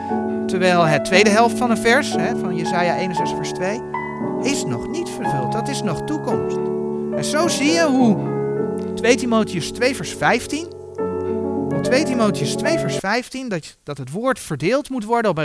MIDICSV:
0, 0, Header, 1, 2, 480
1, 0, Start_track
1, 0, Key_signature, 3, "minor"
1, 0, Tempo, 513699
1, 100, Time_signature, 4, 2, 24, 8
1, 3941, Tempo, 532860
1, 6821, Tempo, 560748
1, 7301, Tempo, 602410
1, 10181, Tempo, 545455
1, 11417, End_track
2, 0, Start_track
2, 0, Title_t, "Grand piano"
2, 0, Program_c, 0, 0
2, 0, Control_c, 0, 64, 127
2, 0, Note_on_c, 0, 42, 31
2, 0, Note_on_c, 0, 57, 27
2, 0, Note_on_c, 0, 61, 24
2, 0, Note_on_c, 0, 66, 25
2, 0, Note_on_c, 0, 73, 44
2, 0, Note_on_c, 0, 78, 43
2, 0, Note_on_c, 0, 80, 57
2, 0, Note_on_c, 0, 81, 60
2, 87, Note_off_c, 0, 78, 0
2, 87, Note_on_c, 0, 78, 54
2, 95, Note_off_c, 0, 57, 0
2, 95, Note_on_c, 0, 57, 25
2, 97, Note_on_c, 0, 45, 29
2, 101, Note_off_c, 0, 61, 0
2, 101, Note_on_c, 0, 61, 24
2, 105, Note_off_c, 0, 66, 0
2, 105, Note_on_c, 0, 66, 26
2, 115, Control_c, 0, 64, 0
2, 117, Note_off_c, 0, 73, 0
2, 117, Note_off_c, 0, 81, 0
2, 122, Note_off_c, 0, 80, 0
2, 124, Note_off_c, 0, 42, 0
2, 242, Control_c, 0, 64, 127
2, 798, Note_on_c, 0, 76, 62
2, 812, Note_off_c, 0, 78, 0
2, 1029, Note_off_c, 0, 45, 0
2, 1029, Note_off_c, 0, 57, 0
2, 1031, Note_off_c, 0, 61, 0
2, 1034, Note_off_c, 0, 66, 0
2, 1043, Note_on_c, 0, 78, 55
2, 1049, Note_off_c, 0, 76, 0
2, 1049, Note_on_c, 0, 57, 28
2, 1054, Note_on_c, 0, 45, 35
2, 1054, Note_on_c, 0, 61, 27
2, 1054, Note_on_c, 0, 66, 29
2, 1749, Note_off_c, 0, 78, 0
2, 1966, Note_off_c, 0, 57, 0
2, 1968, Note_off_c, 0, 61, 0
2, 1969, Note_off_c, 0, 45, 0
2, 1969, Note_off_c, 0, 66, 0
2, 1977, Note_on_c, 0, 78, 64
2, 1994, Note_on_c, 0, 62, 29
2, 1997, Note_on_c, 0, 57, 29
2, 1997, Note_on_c, 0, 66, 29
2, 2000, Note_on_c, 0, 38, 33
2, 2018, Control_c, 0, 64, 0
2, 2183, Control_c, 0, 64, 127
2, 2480, Note_on_c, 0, 80, 71
2, 2482, Note_off_c, 0, 78, 0
2, 2935, Note_off_c, 0, 62, 0
2, 2937, Note_off_c, 0, 57, 0
2, 2937, Note_off_c, 0, 66, 0
2, 2938, Note_off_c, 0, 38, 0
2, 2958, Note_on_c, 0, 81, 63
2, 2960, Note_off_c, 0, 80, 0
2, 2969, Note_on_c, 0, 38, 39
2, 2972, Note_on_c, 0, 57, 28
2, 2972, Note_on_c, 0, 66, 30
2, 2973, Note_on_c, 0, 62, 31
2, 3683, Note_on_c, 0, 83, 67
2, 3691, Note_off_c, 0, 81, 0
2, 3912, Note_off_c, 0, 38, 0
2, 3913, Note_off_c, 0, 57, 0
2, 3914, Note_off_c, 0, 62, 0
2, 3914, Note_off_c, 0, 66, 0
2, 3925, Note_on_c, 0, 35, 36
2, 3930, Note_on_c, 0, 56, 30
2, 3935, Note_on_c, 0, 62, 29
2, 3939, Note_on_c, 0, 66, 28
2, 3956, Control_c, 0, 64, 0
2, 4083, Control_c, 0, 64, 127
2, 4849, Note_off_c, 0, 35, 0
2, 4851, Note_off_c, 0, 56, 0
2, 4854, Note_off_c, 0, 62, 0
2, 4856, Note_off_c, 0, 66, 0
2, 4865, Note_on_c, 0, 80, 68
2, 4872, Note_on_c, 0, 65, 33
2, 4875, Note_on_c, 0, 37, 39
2, 4875, Note_on_c, 0, 56, 31
2, 4878, Note_on_c, 0, 61, 31
2, 4879, Note_off_c, 0, 83, 0
2, 4900, Control_c, 0, 64, 0
2, 5062, Control_c, 0, 64, 127
2, 5813, Note_off_c, 0, 65, 0
2, 5814, Note_off_c, 0, 37, 0
2, 5814, Note_off_c, 0, 56, 0
2, 5816, Note_off_c, 0, 61, 0
2, 5824, Note_on_c, 0, 69, 59
2, 5837, Note_on_c, 0, 38, 37
2, 5838, Note_off_c, 0, 80, 0
2, 5840, Note_on_c, 0, 57, 30
2, 5844, Note_on_c, 0, 54, 27
2, 5846, Note_on_c, 0, 66, 30
2, 5866, Control_c, 0, 64, 0
2, 6017, Control_c, 0, 64, 127
2, 6559, Note_on_c, 0, 74, 57
2, 6563, Note_off_c, 0, 69, 0
2, 6785, Note_off_c, 0, 38, 0
2, 6787, Note_off_c, 0, 57, 0
2, 6789, Note_off_c, 0, 54, 0
2, 6790, Note_off_c, 0, 66, 0
2, 6812, Note_off_c, 0, 74, 0
2, 6812, Note_on_c, 0, 73, 57
2, 6830, Note_on_c, 0, 55, 28
2, 6832, Note_on_c, 0, 35, 33
2, 6832, Note_on_c, 0, 62, 29
2, 6838, Control_c, 0, 64, 0
2, 6973, Control_c, 0, 64, 127
2, 7050, Note_on_c, 0, 71, 51
2, 7054, Note_off_c, 0, 73, 0
2, 7291, Note_off_c, 0, 55, 0
2, 7292, Note_off_c, 0, 35, 0
2, 7292, Note_off_c, 0, 62, 0
2, 7312, Note_on_c, 0, 56, 27
2, 7315, Control_c, 0, 64, 0
2, 7315, Note_on_c, 0, 53, 29
2, 7317, Note_on_c, 0, 62, 29
2, 7319, Note_on_c, 0, 37, 35
2, 7439, Control_c, 0, 64, 127
2, 7525, Note_on_c, 0, 68, 48
2, 7530, Note_off_c, 0, 71, 0
2, 7769, Note_on_c, 0, 69, 40
2, 7771, Note_off_c, 0, 56, 0
2, 7772, Note_off_c, 0, 53, 0
2, 7774, Note_off_c, 0, 37, 0
2, 7774, Note_off_c, 0, 62, 0
2, 7775, Note_off_c, 0, 68, 0
2, 7787, Note_on_c, 0, 54, 22
2, 7788, Note_on_c, 0, 61, 24
2, 7790, Note_on_c, 0, 42, 27
2, 7790, Note_on_c, 0, 57, 23
2, 7798, Control_c, 0, 64, 0
2, 7941, Control_c, 0, 64, 127
2, 9231, Note_off_c, 0, 69, 0
2, 9684, Note_off_c, 0, 54, 0
2, 9685, Note_off_c, 0, 61, 0
2, 9686, Note_off_c, 0, 42, 0
2, 9686, Note_off_c, 0, 57, 0
2, 9697, Note_on_c, 0, 69, 50
2, 9707, Note_on_c, 0, 42, 33
2, 9728, Control_c, 0, 64, 0
2, 9815, Note_on_c, 0, 54, 31
2, 9889, Control_c, 0, 64, 127
2, 9942, Note_on_c, 0, 57, 28
2, 10011, Note_off_c, 0, 54, 0
2, 10057, Note_on_c, 0, 61, 31
2, 10133, Note_off_c, 0, 57, 0
2, 10167, Note_on_c, 0, 49, 30
2, 10254, Note_off_c, 0, 61, 0
2, 10287, Note_on_c, 0, 73, 58
2, 10300, Note_off_c, 0, 69, 0
2, 10300, Note_on_c, 0, 54, 31
2, 10375, Note_off_c, 0, 49, 0
2, 10404, Note_on_c, 0, 74, 62
2, 10417, Note_on_c, 0, 57, 32
2, 10422, Note_off_c, 0, 73, 0
2, 10502, Note_off_c, 0, 54, 0
2, 10537, Note_on_c, 0, 61, 33
2, 10619, Note_off_c, 0, 57, 0
2, 10642, Note_off_c, 0, 42, 0
2, 10646, Note_on_c, 0, 73, 49
2, 10655, Note_on_c, 0, 49, 29
2, 10661, Note_off_c, 0, 74, 0
2, 10693, Control_c, 0, 64, 0
2, 10738, Note_off_c, 0, 61, 0
2, 10778, Note_on_c, 0, 54, 25
2, 10825, Control_c, 0, 64, 127
2, 10855, Note_off_c, 0, 49, 0
2, 10899, Note_on_c, 0, 57, 30
2, 10973, Note_off_c, 0, 54, 0
2, 11018, Note_on_c, 0, 61, 33
2, 11091, Note_off_c, 0, 57, 0
2, 11116, Note_on_c, 0, 76, 67
2, 11129, Note_off_c, 0, 73, 0
2, 11137, Note_on_c, 0, 49, 33
2, 11209, Note_off_c, 0, 61, 0
2, 11251, Note_on_c, 0, 54, 28
2, 11330, Note_off_c, 0, 49, 0
2, 11353, Note_on_c, 0, 74, 51
2, 11368, Note_off_c, 0, 76, 0
2, 11368, Note_on_c, 0, 57, 31
2, 11417, Note_off_c, 0, 54, 0
2, 11417, Note_off_c, 0, 57, 0
2, 11417, Note_off_c, 0, 74, 0
2, 11417, End_track
0, 0, End_of_file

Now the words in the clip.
Terwijl het tweede helft van een vers, hè, van Jesaja 61 vers 2, is nog niet vervuld. Dat is nog toekomst. En zo zie je hoe 2 Timotheus 2 vers 15, hoe 2 Timotheus 2 vers 15, dat, dat het woord verdeeld moet worden op een